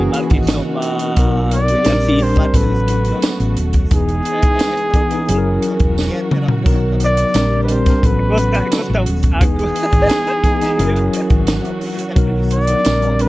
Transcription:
Already playing: tine electric piano E3 A#3 C#4 F#4, string section E3 C#4 F#4 A#4, clean electric guitar F#4 A#4, flugelhorn G#4
0.14 clean electric guitar E4 G#4, closed hi-hat
0.30 fingered electric bass G#1, clean electric guitar D#4 F#4, kick, closed hi-hat
0.47 snare, closed hi-hat, tambourine
0.82 closed hi-hat
0.99 closed hi-hat
1.16 fingered electric bass B1, string section D#3 B3, tine electric piano F#3 B3 D#4 A#4, kick, closed hi-hat
1.51 flugelhorn D5, closed hi-hat
1.68 closed hi-hat
1.84 fingered electric bass A#1, string section D3 C4 G4, tine electric piano G3 C4 D4, snare, closed hi-hat, tambourine
1.89 tine electric piano A#4
2.02 closed hi-hat
2.19 tine electric piano G3 C4 D4, open hi-hat
2.23 tine electric piano A#4, flugelhorn C5
2.36 tine electric piano G3 C4 D4 A#4, kick, closed hi-hat
2.53 fingered electric bass A1, string section C#3 A3 B3 F#4, tine electric piano F#3 B3 C#4 A4, flugelhorn B4, kick, closed hi-hat
2.88 closed hi-hat
3.05 closed hi-hat
3.22 snare, closed hi-hat, tambourine
3.40 fingered electric bass A1, closed hi-hat
3.57 fingered electric bass D#1, closed hi-hat
3.73 kick, closed hi-hat
3.90 fingered electric bass E1, string section E3 G#3 B3 D#4, tine electric piano E3 B3 D#4 G#4, flugelhorn G#4, kick, closed hi-hat
4.09 closed hi-hat
4.25 closed hi-hat
4.42 kick, closed hi-hat
4.59 snare, closed hi-hat, tambourine
4.77 closed hi-hat
4.94 tine electric piano E3 B3 D#4 G#4, kick, closed hi-hat
5.10 tine electric piano E3 B3 D#4 G#4, closed hi-hat
5.28 fingered electric bass F#1, string section E3 C#4 F#4 A#4, tine electric piano F#3 C#4 E4 G#4, closed hi-hat
5.38 tine electric piano A#4
5.62 closed hi-hat
5.79 fingered electric bass E1, kick, closed hi-hat
5.98 snare, tambourine
6.31 mid tom
6.48 floor tom
6.64 fingered electric bass B1, string section D#3 B3, tine electric piano F#3 B3 D4 A#4, kick, splash
6.73 tine electric piano D#4
7.00 closed hi-hat
7.04 flugelhorn D5
7.17 closed hi-hat
7.34 fingered electric bass A#1, string section D3 A#3 C4 G4, tine electric piano G3 C4 D4 A#4, snare, closed hi-hat, tambourine
7.64 flugelhorn B4
7.68 tine electric piano G3 C4 D4 A#4, flugelhorn C5, closed hi-hat
7.86 tine electric piano G3 C4 D4 A#4, kick, snare, closed hi-hat
8.03 fingered electric bass A1, string section C#3 A3 B3 F#4, tine electric piano F#3 B3 C#4 A4, flugelhorn B4, kick, closed hi-hat
8.38 closed hi-hat
8.54 closed hi-hat
8.72 snare, closed hi-hat, tambourine
8.90 fingered electric bass A1
9.06 fingered electric bass D#1, closed hi-hat
9.23 kick, closed hi-hat
9.40 fingered electric bass E1, string section E3 G#3 D#4, tine electric piano E3 B3 D#4 G#4, flugelhorn G#4, kick, closed hi-hat
9.59 closed hi-hat
9.76 closed hi-hat
9.92 fingered electric bass G#1, kick, closed hi-hat
10.09 snare, closed hi-hat, tambourine
10.27 closed hi-hat
10.44 tine electric piano E3 B3 D#4 G#4, kick, closed hi-hat
10.61 tine electric piano E3 B3 D#4 G#4, snare, closed hi-hat
10.78 fingered electric bass F#1, string section E3 F#3 C#4 F#4, tine electric piano F#3 C#4 E4 A#4, closed hi-hat
10.96 closed hi-hat
11.13 closed hi-hat
11.30 fingered electric bass G#1, kick, closed hi-hat
11.47 snare, closed hi-hat, tambourine
11.65 closed hi-hat
11.81 open hi-hat
11.99 closed hi-hat
12.15 fingered electric bass B1, string section D#3 B3, tine electric piano F#3 B3 D#4 A#4, kick, closed hi-hat
12.51 flugelhorn D5, closed hi-hat
12.67 closed hi-hat
12.85 fingered electric bass A#1, string section D3 G3 C4, tine electric piano G3 C4 D4 A#4, snare, closed hi-hat, tambourine
13.02 closed hi-hat
13.19 tine electric piano G3 C4 D4 A#4, flugelhorn B4, closed hi-hat

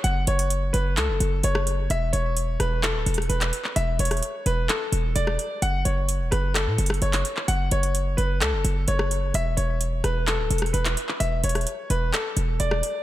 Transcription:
0.04 808-style bass F#1, grand piano F#5, closed hi-hat
0.27 808-style bass F#1, grand piano C#5, closed hi-hat, open hi-hat
0.39 closed hi-hat
0.50 closed hi-hat
0.73 808-style bass F#1, grand piano B4, closed hi-hat
0.97 808-style bass C#2, grand piano A4, clap, closed hi-hat
1.09 808-style bass F#1
1.20 808-style bass F#1, closed hi-hat
1.44 808-style bass F#1, grand piano C#5, closed hi-hat
1.55 cross-stick
1.67 closed hi-hat
1.90 808-style bass E1, grand piano E5, closed hi-hat
2.13 808-style bass E1, grand piano C#5, closed hi-hat
2.37 closed hi-hat
2.60 808-style bass E1, grand piano B4, cross-stick, closed hi-hat
2.83 grand piano A4, clap, closed hi-hat
2.95 808-style bass D1
3.06 808-style bass E1, closed hi-hat
3.14 cross-stick, closed hi-hat
3.22 closed hi-hat
3.29 808-style bass E1, grand piano B4, closed hi-hat
3.41 clap, closed hi-hat
3.53 closed hi-hat
3.64 clap
3.76 808-style bass E1, grand piano E5, closed hi-hat
3.99 808-style bass E1, grand piano C#5, closed hi-hat, open hi-hat
4.05 closed hi-hat
4.11 cross-stick, closed hi-hat
4.17 closed hi-hat
4.23 closed hi-hat
4.46 808-style bass E1, grand piano B4, closed hi-hat
4.69 grand piano A4, clap, closed hi-hat
4.92 808-style bass E1, closed hi-hat
5.16 808-style bass E1, grand piano D5, closed hi-hat
5.27 cross-stick
5.39 closed hi-hat
5.62 808-style bass F#1, grand piano F#5, closed hi-hat
5.85 808-style bass F#1, grand piano C#5, closed hi-hat
6.09 closed hi-hat
6.20 808-style bass E1
6.31 808-style bass F#1, grand piano B4, cross-stick, closed hi-hat
6.54 grand piano A4, clap, closed hi-hat
6.67 808-style bass A2
6.78 808-style bass F#1, closed hi-hat
6.86 cross-stick, closed hi-hat
6.94 closed hi-hat
7.02 808-style bass F#1, grand piano C#5, closed hi-hat
7.13 clap, closed hi-hat
7.25 closed hi-hat
7.37 clap
7.48 808-style bass F#1, grand piano F#5, closed hi-hat
7.71 808-style bass F#1, grand piano C#5, closed hi-hat, open hi-hat
7.83 closed hi-hat
7.95 closed hi-hat
8.17 808-style bass F#1, grand piano B4, closed hi-hat
8.41 808-style bass C#2, grand piano A4, clap, closed hi-hat
8.53 808-style bass F#1
8.65 808-style bass F#1, closed hi-hat
8.88 808-style bass F#1, grand piano C#5, closed hi-hat
8.99 cross-stick
9.11 closed hi-hat
9.34 808-style bass E1, grand piano E5, closed hi-hat
9.57 808-style bass E1, grand piano C#5, closed hi-hat
9.81 closed hi-hat
10.04 808-style bass E1, grand piano B4, cross-stick, closed hi-hat
10.27 grand piano A4, clap, closed hi-hat
10.39 808-style bass D1
10.51 808-style bass E1, closed hi-hat
10.58 cross-stick, closed hi-hat
10.66 closed hi-hat
10.73 808-style bass E1, grand piano B4, closed hi-hat
10.85 clap, closed hi-hat
10.97 closed hi-hat
11.09 clap
11.20 808-style bass E1, grand piano E5, closed hi-hat
11.44 808-style bass E1, grand piano C#5, closed hi-hat, open hi-hat
11.49 closed hi-hat
11.55 cross-stick, closed hi-hat
11.61 closed hi-hat
11.67 closed hi-hat
11.90 808-style bass E1, grand piano B4, closed hi-hat
12.13 grand piano A4, clap, closed hi-hat
12.37 808-style bass E1, closed hi-hat
12.60 808-style bass E1, grand piano D5, closed hi-hat
12.71 cross-stick
12.83 closed hi-hat

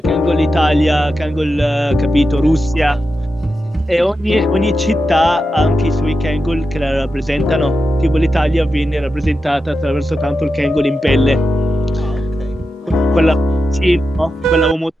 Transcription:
0.04 upright bass D#2, grand piano F3 D4 D#4 A#4
0.09 grand piano G4
1.58 upright bass A#2
1.90 upright bass A#1, grand piano G3 C4 D4
3.43 upright bass A2
3.74 upright bass D2
4.29 grand piano F3 C4
4.35 grand piano D4 E4
4.40 grand piano G#4
4.66 grand piano C5
4.91 grand piano D5
5.12 grand piano E5
5.25 muted upright bass stroke
5.37 grand piano F5
5.57 upright bass G1, grand piano G3 B3 D4 F4 G#4
7.38 upright bass C2, grand piano G3 C4
7.43 grand piano D#4 F4
7.48 grand piano A#4
9.23 upright bass D#2
9.73 grand piano C5
10.17 grand piano D5
10.64 grand piano D#5
10.76 muted upright bass stroke
11.07 upright bass G#1, grand piano G#3 B3 D#4 F#4 A#4
12.59 muted upright bass stroke
12.90 upright bass C#2, grand piano G#3 C#4 D#4 F4 B4
14.15 upright bass D#2
14.45 upright bass C#2, alto saxophone B4

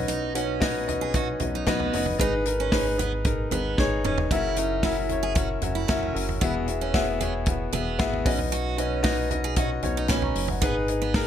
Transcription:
Already playing: analog synth bass B1, grand piano C#4 D#4 F#4 B4 D#5
0.08 steel-string acoustic guitar D#4, hi-hat pedal, open hi-hat
0.34 grand piano C#4 D#4 F#4 B4 F#5, steel-string acoustic guitar C#4, hi-hat pedal, open hi-hat
0.60 grand piano C#4 D#4 F#4 B4 D#5, steel-string acoustic guitar D#4, kick, snare, hi-hat pedal, open hi-hat
0.87 grand piano C#4 D#4 F#4 B4 D#5, floor tom, hi-hat pedal, open hi-hat
1.01 steel-string acoustic guitar G#4
1.14 grand piano C#4 D#4 F#4 B4 D#5, steel-string acoustic guitar F#4, kick, hi-hat pedal, open hi-hat
1.39 analog synth bass B1, grand piano C#4 D#4 F#4 B4 D#5, floor tom, hi-hat pedal, open hi-hat
1.55 steel-string acoustic guitar D#4
1.66 analog synth bass B1, steel-string acoustic guitar B3, grand piano C#4 D#4 F#4 B4 D#5, kick, snare, hi-hat pedal, open hi-hat
1.80 floor tom
1.93 analog synth bass F#1, grand piano C#4 D#4 F#4 B4 D#5, hi-hat pedal, open hi-hat
2.06 floor tom
2.19 analog synth bass G#1, grand piano D#4 G#4 B4, steel-string acoustic guitar D#4, kick, hi-hat pedal, open hi-hat
2.46 grand piano D#4 G#4 A#4, hi-hat pedal, open hi-hat
2.60 steel-string acoustic guitar C#4
2.72 grand piano D#4 G#4 B4, kick, snare, hi-hat pedal, open hi-hat
2.98 steel-string acoustic guitar B3, grand piano D#4 G#4 B4, floor tom, hi-hat pedal, open hi-hat
3.25 grand piano D#4 G#4 A#4, kick, hi-hat pedal, open hi-hat
3.50 analog synth bass G#1, steel-string acoustic guitar B3, grand piano D#4 G#4 B4, floor tom, hi-hat pedal, open hi-hat
3.78 analog synth bass G#1, grand piano D#4 G#4 C#5, kick, snare
4.03 analog synth bass E1, steel-string acoustic guitar C#4, grand piano D#4 G#4 C#5, mid tom
4.18 floor tom
4.31 analog synth bass F#1, grand piano C#3 C#4 E4 F#4 A#4 E5, steel-string acoustic guitar E4, kick, hi-hat pedal, open hi-hat
4.57 grand piano C#4 E4 F#4 A#4 E5, steel-string acoustic guitar D#4, hi-hat pedal, open hi-hat
4.83 grand piano C#4 E4 F#4 A#4 E5, steel-string acoustic guitar E4, kick, snare, hi-hat pedal, open hi-hat
5.09 grand piano C#4 E4 F#4 A#4 C#5, floor tom, hi-hat pedal, open hi-hat
5.23 steel-string acoustic guitar G#4
5.35 grand piano C#4 E4 F#4 A#4 E5, steel-string acoustic guitar F#4, kick, hi-hat pedal, open hi-hat
5.62 analog synth bass F#1, grand piano C#4 E4 F#4 A#4 E5, floor tom, hi-hat pedal, open hi-hat
5.75 steel-string acoustic guitar E4
5.88 analog synth bass F#1, grand piano C#4 E4 F#4 A#4 E5, steel-string acoustic guitar C#4, kick, snare, hi-hat pedal, open hi-hat
6.03 floor tom
6.14 analog synth bass F#1, grand piano C#4 E4 F#4 A#4 E5, hi-hat pedal, open hi-hat
6.29 floor tom
6.41 analog synth bass E1, grand piano B2 B3 E4 F#4 G#4 E5, steel-string acoustic guitar E4, kick, hi-hat pedal, open hi-hat
6.68 grand piano B3 E4 F#4 G#4 E5, hi-hat pedal, open hi-hat
6.81 steel-string acoustic guitar C#4
6.94 grand piano B3 E4 F#4 G#4 E5, kick, snare, hi-hat pedal, open hi-hat
7.20 grand piano B3 E4 F#4 G#4 C#5, steel-string acoustic guitar B3, floor tom, hi-hat pedal, open hi-hat
7.46 grand piano B3 E4 F#4 G#4 E5, kick, hi-hat pedal, open hi-hat
7.72 analog synth bass E1, grand piano B3 E4 F#4 G#4 E5, steel-string acoustic guitar B3, floor tom, hi-hat pedal, open hi-hat
7.99 analog synth bass G#1, grand piano B3 E4 F#4 G#4 E5, kick, snare, hi-hat pedal, open hi-hat
8.13 floor tom
8.24 analog synth bass B1, grand piano C#4 D#4 F#4 B4 D#5, steel-string acoustic guitar C#4, kick, hi-hat pedal, open hi-hat
8.39 floor tom
8.52 steel-string acoustic guitar F#4, hi-hat pedal, open hi-hat
8.77 grand piano C#4 D#4 F#4 B4 D#5, steel-string acoustic guitar C#4, hi-hat pedal, open hi-hat
9.03 grand piano C#4 D#4 F#4 B4 D#5, steel-string acoustic guitar D#4, kick, snare, hi-hat pedal, open hi-hat
9.30 grand piano C#4 D#4 F#4 B4 D#5, floor tom, hi-hat pedal, open hi-hat
9.44 steel-string acoustic guitar G#4
9.56 grand piano C#4 D#4 F#4 B4 D#5, steel-string acoustic guitar F#4, kick, hi-hat pedal, open hi-hat
9.82 analog synth bass B1, grand piano C#4 D#4 F#4 B4 C#5, floor tom, hi-hat pedal, open hi-hat
9.97 steel-string acoustic guitar D#4
10.08 analog synth bass B1, steel-string acoustic guitar C#4, grand piano G#5 B5, kick, snare, hi-hat pedal, open hi-hat
10.22 grand piano A#5 C#6, floor tom
10.35 analog synth bass F#1, hi-hat pedal, open hi-hat
10.48 grand piano D#5 F#5, floor tom
10.61 analog synth bass G#1, steel-string acoustic guitar B3, grand piano D#4 G#4 B4, kick, hi-hat pedal, open hi-hat
10.88 grand piano D#4 G#4 B4, hi-hat pedal, open hi-hat
11.02 steel-string acoustic guitar B3
11.14 grand piano D#4 G#4 A#4, kick, snare, hi-hat pedal, open hi-hat

